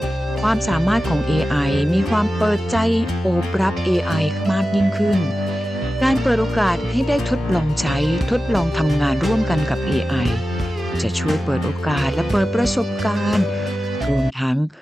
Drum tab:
HH |------|------|------|------|
SD |------|------|------|------|
BD |------|------|------|------|

HH |xxxxxx|xxxxxx|xxxxxx|
SD |---o--|---o--|---o--|
BD |oo----|oo----|oo----|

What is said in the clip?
ความสามารถของ AI มีความเปิดใจ โอบรับ AI มากยิ่งขึ้น การเปิดโอกาสให้ได้ทดลองใช้ ทดลองทำงานร่วมกันกับ AI จะช่วยเปิดโอกาสและเปิดประสบการณ์รวมทั้ง